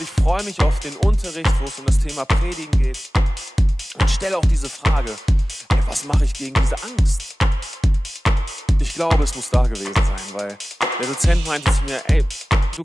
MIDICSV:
0, 0, Header, 1, 2, 480
1, 0, Start_track
1, 0, Tempo, 425532
1, 1160, Time_signature, 4, 2, 24, 8
1, 14402, End_track
2, 0, Start_track
2, 0, Title_t, "Drums"
2, 80, Note_on_c, 9, 42, 50
2, 193, Note_off_c, 9, 42, 0
2, 200, Note_on_c, 9, 36, 116
2, 200, Note_on_c, 9, 42, 54
2, 313, Note_off_c, 9, 36, 0
2, 313, Note_off_c, 9, 42, 0
2, 320, Note_on_c, 9, 42, 28
2, 433, Note_off_c, 9, 42, 0
2, 440, Note_on_c, 9, 46, 107
2, 553, Note_off_c, 9, 46, 0
2, 560, Note_on_c, 9, 42, 55
2, 673, Note_off_c, 9, 42, 0
2, 680, Note_on_c, 9, 36, 126
2, 680, Note_on_c, 9, 39, 121
2, 680, Note_on_c, 9, 42, 52
2, 793, Note_off_c, 9, 36, 0
2, 793, Note_off_c, 9, 39, 0
2, 793, Note_off_c, 9, 42, 0
2, 800, Note_on_c, 9, 42, 28
2, 913, Note_off_c, 9, 42, 0
2, 920, Note_on_c, 9, 46, 98
2, 1033, Note_off_c, 9, 46, 0
2, 1040, Note_on_c, 9, 42, 51
2, 1153, Note_off_c, 9, 42, 0
2, 1160, Note_on_c, 9, 36, 123
2, 1160, Note_on_c, 9, 42, 46
2, 1273, Note_off_c, 9, 36, 0
2, 1273, Note_off_c, 9, 42, 0
2, 1280, Note_on_c, 9, 42, 25
2, 1393, Note_off_c, 9, 42, 0
2, 1400, Note_on_c, 9, 46, 104
2, 1513, Note_off_c, 9, 46, 0
2, 1520, Note_on_c, 9, 42, 52
2, 1633, Note_off_c, 9, 42, 0
2, 1640, Note_on_c, 9, 36, 127
2, 1640, Note_on_c, 9, 39, 115
2, 1640, Note_on_c, 9, 42, 48
2, 1753, Note_off_c, 9, 36, 0
2, 1753, Note_off_c, 9, 39, 0
2, 1753, Note_off_c, 9, 42, 0
2, 1760, Note_on_c, 9, 42, 24
2, 1873, Note_off_c, 9, 42, 0
2, 1880, Note_on_c, 9, 46, 91
2, 1993, Note_off_c, 9, 46, 0
2, 2000, Note_on_c, 9, 42, 48
2, 2113, Note_off_c, 9, 42, 0
2, 2120, Note_on_c, 9, 36, 127
2, 2120, Note_on_c, 9, 42, 49
2, 2233, Note_off_c, 9, 36, 0
2, 2233, Note_off_c, 9, 42, 0
2, 2240, Note_on_c, 9, 42, 26
2, 2352, Note_off_c, 9, 42, 0
2, 2360, Note_on_c, 9, 46, 113
2, 2473, Note_off_c, 9, 46, 0
2, 2480, Note_on_c, 9, 42, 52
2, 2593, Note_off_c, 9, 42, 0
2, 2600, Note_on_c, 9, 36, 125
2, 2600, Note_on_c, 9, 39, 118
2, 2600, Note_on_c, 9, 42, 51
2, 2713, Note_off_c, 9, 36, 0
2, 2713, Note_off_c, 9, 39, 0
2, 2713, Note_off_c, 9, 42, 0
2, 2720, Note_on_c, 9, 42, 27
2, 2833, Note_off_c, 9, 42, 0
2, 2840, Note_on_c, 9, 46, 100
2, 2953, Note_off_c, 9, 46, 0
2, 2960, Note_on_c, 9, 42, 49
2, 3072, Note_off_c, 9, 42, 0
2, 3080, Note_on_c, 9, 36, 118
2, 3080, Note_on_c, 9, 42, 46
2, 3192, Note_off_c, 9, 42, 0
2, 3193, Note_off_c, 9, 36, 0
2, 3200, Note_on_c, 9, 42, 25
2, 3312, Note_off_c, 9, 42, 0
2, 3320, Note_on_c, 9, 46, 107
2, 3432, Note_off_c, 9, 46, 0
2, 3439, Note_on_c, 9, 42, 50
2, 3552, Note_off_c, 9, 42, 0
2, 3560, Note_on_c, 9, 36, 126
2, 3560, Note_on_c, 9, 39, 119
2, 3560, Note_on_c, 9, 42, 51
2, 3672, Note_off_c, 9, 39, 0
2, 3672, Note_off_c, 9, 42, 0
2, 3673, Note_off_c, 9, 36, 0
2, 3680, Note_on_c, 9, 42, 24
2, 3793, Note_off_c, 9, 42, 0
2, 3800, Note_on_c, 9, 46, 97
2, 3912, Note_off_c, 9, 46, 0
2, 3919, Note_on_c, 9, 42, 49
2, 4032, Note_off_c, 9, 42, 0
2, 4039, Note_on_c, 9, 42, 53
2, 4040, Note_on_c, 9, 36, 123
2, 4152, Note_off_c, 9, 42, 0
2, 4153, Note_off_c, 9, 36, 0
2, 4159, Note_on_c, 9, 42, 25
2, 4272, Note_off_c, 9, 42, 0
2, 4279, Note_on_c, 9, 46, 111
2, 4392, Note_off_c, 9, 46, 0
2, 4400, Note_on_c, 9, 42, 52
2, 4512, Note_off_c, 9, 42, 0
2, 4520, Note_on_c, 9, 36, 127
2, 4520, Note_on_c, 9, 39, 114
2, 4520, Note_on_c, 9, 42, 50
2, 4632, Note_off_c, 9, 39, 0
2, 4632, Note_off_c, 9, 42, 0
2, 4633, Note_off_c, 9, 36, 0
2, 4640, Note_on_c, 9, 42, 26
2, 4752, Note_off_c, 9, 42, 0
2, 4760, Note_on_c, 9, 46, 93
2, 4872, Note_off_c, 9, 46, 0
2, 4880, Note_on_c, 9, 42, 47
2, 4993, Note_off_c, 9, 42, 0
2, 5000, Note_on_c, 9, 36, 115
2, 5000, Note_on_c, 9, 42, 47
2, 5113, Note_off_c, 9, 36, 0
2, 5113, Note_off_c, 9, 42, 0
2, 5120, Note_on_c, 9, 42, 25
2, 5233, Note_off_c, 9, 42, 0
2, 5240, Note_on_c, 9, 46, 105
2, 5353, Note_off_c, 9, 46, 0
2, 5360, Note_on_c, 9, 42, 49
2, 5472, Note_off_c, 9, 42, 0
2, 5480, Note_on_c, 9, 36, 127
2, 5480, Note_on_c, 9, 39, 113
2, 5480, Note_on_c, 9, 42, 48
2, 5593, Note_off_c, 9, 36, 0
2, 5593, Note_off_c, 9, 39, 0
2, 5593, Note_off_c, 9, 42, 0
2, 5600, Note_on_c, 9, 42, 26
2, 5713, Note_off_c, 9, 42, 0
2, 5720, Note_on_c, 9, 46, 91
2, 5832, Note_off_c, 9, 46, 0
2, 5840, Note_on_c, 9, 42, 48
2, 5953, Note_off_c, 9, 42, 0
2, 5960, Note_on_c, 9, 36, 124
2, 5960, Note_on_c, 9, 42, 53
2, 6072, Note_off_c, 9, 36, 0
2, 6073, Note_off_c, 9, 42, 0
2, 6080, Note_on_c, 9, 42, 27
2, 6193, Note_off_c, 9, 42, 0
2, 6200, Note_on_c, 9, 46, 106
2, 6312, Note_off_c, 9, 46, 0
2, 6320, Note_on_c, 9, 42, 49
2, 6432, Note_off_c, 9, 42, 0
2, 6440, Note_on_c, 9, 36, 127
2, 6440, Note_on_c, 9, 39, 112
2, 6440, Note_on_c, 9, 42, 49
2, 6552, Note_off_c, 9, 36, 0
2, 6553, Note_off_c, 9, 39, 0
2, 6553, Note_off_c, 9, 42, 0
2, 6560, Note_on_c, 9, 42, 25
2, 6673, Note_off_c, 9, 42, 0
2, 6680, Note_on_c, 9, 46, 93
2, 6793, Note_off_c, 9, 46, 0
2, 6800, Note_on_c, 9, 42, 50
2, 6912, Note_off_c, 9, 42, 0
2, 6920, Note_on_c, 9, 36, 115
2, 6920, Note_on_c, 9, 42, 49
2, 7032, Note_off_c, 9, 36, 0
2, 7033, Note_off_c, 9, 42, 0
2, 7040, Note_on_c, 9, 42, 25
2, 7152, Note_off_c, 9, 42, 0
2, 7160, Note_on_c, 9, 46, 97
2, 7272, Note_off_c, 9, 46, 0
2, 7280, Note_on_c, 9, 42, 54
2, 7392, Note_off_c, 9, 42, 0
2, 7400, Note_on_c, 9, 36, 115
2, 7400, Note_on_c, 9, 39, 111
2, 7400, Note_on_c, 9, 42, 53
2, 7512, Note_off_c, 9, 36, 0
2, 7513, Note_off_c, 9, 39, 0
2, 7513, Note_off_c, 9, 42, 0
2, 7520, Note_on_c, 9, 42, 25
2, 7632, Note_off_c, 9, 42, 0
2, 7640, Note_on_c, 9, 46, 87
2, 7752, Note_off_c, 9, 46, 0
2, 7760, Note_on_c, 9, 42, 54
2, 7873, Note_off_c, 9, 42, 0
2, 7880, Note_on_c, 9, 36, 117
2, 7880, Note_on_c, 9, 42, 52
2, 7993, Note_off_c, 9, 36, 0
2, 7993, Note_off_c, 9, 42, 0
2, 8000, Note_on_c, 9, 42, 27
2, 8112, Note_off_c, 9, 42, 0
2, 8120, Note_on_c, 9, 46, 98
2, 8232, Note_off_c, 9, 46, 0
2, 8240, Note_on_c, 9, 42, 50
2, 8353, Note_off_c, 9, 42, 0
2, 8360, Note_on_c, 9, 36, 117
2, 8360, Note_on_c, 9, 39, 115
2, 8360, Note_on_c, 9, 42, 51
2, 8473, Note_off_c, 9, 36, 0
2, 8473, Note_off_c, 9, 39, 0
2, 8473, Note_off_c, 9, 42, 0
2, 8480, Note_on_c, 9, 42, 27
2, 8593, Note_off_c, 9, 42, 0
2, 8600, Note_on_c, 9, 46, 89
2, 8712, Note_off_c, 9, 46, 0
2, 8719, Note_on_c, 9, 42, 51
2, 8832, Note_off_c, 9, 42, 0
2, 8839, Note_on_c, 9, 42, 50
2, 8840, Note_on_c, 9, 36, 109
2, 8952, Note_off_c, 9, 42, 0
2, 8953, Note_off_c, 9, 36, 0
2, 8959, Note_on_c, 9, 42, 27
2, 9072, Note_off_c, 9, 42, 0
2, 9080, Note_on_c, 9, 46, 101
2, 9192, Note_off_c, 9, 46, 0
2, 9200, Note_on_c, 9, 42, 57
2, 9312, Note_off_c, 9, 42, 0
2, 9320, Note_on_c, 9, 36, 114
2, 9320, Note_on_c, 9, 39, 117
2, 9320, Note_on_c, 9, 42, 52
2, 9432, Note_off_c, 9, 39, 0
2, 9432, Note_off_c, 9, 42, 0
2, 9433, Note_off_c, 9, 36, 0
2, 9440, Note_on_c, 9, 42, 26
2, 9553, Note_off_c, 9, 42, 0
2, 9560, Note_on_c, 9, 46, 86
2, 9672, Note_off_c, 9, 46, 0
2, 9680, Note_on_c, 9, 42, 53
2, 9793, Note_off_c, 9, 42, 0
2, 9800, Note_on_c, 9, 36, 107
2, 9800, Note_on_c, 9, 42, 56
2, 9912, Note_off_c, 9, 42, 0
2, 9913, Note_off_c, 9, 36, 0
2, 9920, Note_on_c, 9, 42, 28
2, 10033, Note_off_c, 9, 42, 0
2, 10039, Note_on_c, 9, 46, 102
2, 10152, Note_off_c, 9, 46, 0
2, 10160, Note_on_c, 9, 42, 54
2, 10272, Note_off_c, 9, 42, 0
2, 10280, Note_on_c, 9, 36, 121
2, 10280, Note_on_c, 9, 39, 119
2, 10280, Note_on_c, 9, 42, 55
2, 10393, Note_off_c, 9, 36, 0
2, 10393, Note_off_c, 9, 39, 0
2, 10393, Note_off_c, 9, 42, 0
2, 10400, Note_on_c, 9, 42, 29
2, 10513, Note_off_c, 9, 42, 0
2, 10520, Note_on_c, 9, 46, 93
2, 10632, Note_off_c, 9, 46, 0
2, 10640, Note_on_c, 9, 42, 53
2, 10753, Note_off_c, 9, 42, 0
2, 10760, Note_on_c, 9, 36, 112
2, 10760, Note_on_c, 9, 42, 50
2, 10872, Note_off_c, 9, 36, 0
2, 10873, Note_off_c, 9, 42, 0
2, 10880, Note_on_c, 9, 42, 27
2, 10993, Note_off_c, 9, 42, 0
2, 11000, Note_on_c, 9, 46, 99
2, 11113, Note_off_c, 9, 46, 0
2, 11120, Note_on_c, 9, 39, 37
2, 11120, Note_on_c, 9, 42, 56
2, 11233, Note_off_c, 9, 39, 0
2, 11233, Note_off_c, 9, 42, 0
2, 11240, Note_on_c, 9, 36, 118
2, 11240, Note_on_c, 9, 39, 116
2, 11240, Note_on_c, 9, 42, 57
2, 11353, Note_off_c, 9, 36, 0
2, 11353, Note_off_c, 9, 39, 0
2, 11353, Note_off_c, 9, 42, 0
2, 11360, Note_on_c, 9, 42, 27
2, 11473, Note_off_c, 9, 42, 0
2, 11480, Note_on_c, 9, 46, 90
2, 11593, Note_off_c, 9, 46, 0
2, 11600, Note_on_c, 9, 42, 55
2, 11712, Note_off_c, 9, 42, 0
2, 11720, Note_on_c, 9, 42, 57
2, 11832, Note_off_c, 9, 42, 0
2, 11840, Note_on_c, 9, 42, 30
2, 11952, Note_off_c, 9, 42, 0
2, 11960, Note_on_c, 9, 46, 102
2, 12072, Note_off_c, 9, 46, 0
2, 12080, Note_on_c, 9, 42, 54
2, 12192, Note_off_c, 9, 42, 0
2, 12200, Note_on_c, 9, 39, 118
2, 12200, Note_on_c, 9, 42, 53
2, 12312, Note_off_c, 9, 39, 0
2, 12312, Note_off_c, 9, 42, 0
2, 12320, Note_on_c, 9, 42, 28
2, 12432, Note_off_c, 9, 42, 0
2, 12440, Note_on_c, 9, 46, 91
2, 12552, Note_off_c, 9, 46, 0
2, 12560, Note_on_c, 9, 42, 52
2, 12673, Note_off_c, 9, 42, 0
2, 12680, Note_on_c, 9, 36, 113
2, 12680, Note_on_c, 9, 42, 53
2, 12680, Note_on_c, 9, 49, 98
2, 12792, Note_off_c, 9, 42, 0
2, 12792, Note_off_c, 9, 49, 0
2, 12793, Note_off_c, 9, 36, 0
2, 12800, Note_on_c, 9, 42, 27
2, 12913, Note_off_c, 9, 42, 0
2, 12920, Note_on_c, 9, 46, 105
2, 13033, Note_off_c, 9, 46, 0
2, 13040, Note_on_c, 9, 42, 57
2, 13153, Note_off_c, 9, 42, 0
2, 13160, Note_on_c, 9, 36, 118
2, 13160, Note_on_c, 9, 39, 124
2, 13160, Note_on_c, 9, 42, 53
2, 13273, Note_off_c, 9, 36, 0
2, 13273, Note_off_c, 9, 39, 0
2, 13273, Note_off_c, 9, 42, 0
2, 13280, Note_on_c, 9, 42, 27
2, 13393, Note_off_c, 9, 42, 0
2, 13400, Note_on_c, 9, 46, 96
2, 13513, Note_off_c, 9, 46, 0
2, 13520, Note_on_c, 9, 42, 53
2, 13633, Note_off_c, 9, 42, 0
2, 13640, Note_on_c, 9, 36, 115
2, 13640, Note_on_c, 9, 42, 57
2, 13753, Note_off_c, 9, 36, 0
2, 13753, Note_off_c, 9, 42, 0
2, 13760, Note_on_c, 9, 42, 28
2, 13873, Note_off_c, 9, 42, 0
2, 13880, Note_on_c, 9, 46, 110
2, 13993, Note_off_c, 9, 46, 0
2, 14000, Note_on_c, 9, 42, 55
2, 14113, Note_off_c, 9, 42, 0
2, 14120, Note_on_c, 9, 36, 125
2, 14120, Note_on_c, 9, 39, 124
2, 14120, Note_on_c, 9, 42, 55
2, 14233, Note_off_c, 9, 36, 0
2, 14233, Note_off_c, 9, 39, 0
2, 14233, Note_off_c, 9, 42, 0
2, 14240, Note_on_c, 9, 42, 28
2, 14353, Note_off_c, 9, 42, 0
2, 14360, Note_on_c, 9, 46, 99
2, 14402, Note_off_c, 9, 46, 0
2, 14402, End_track
0, 0, End_of_file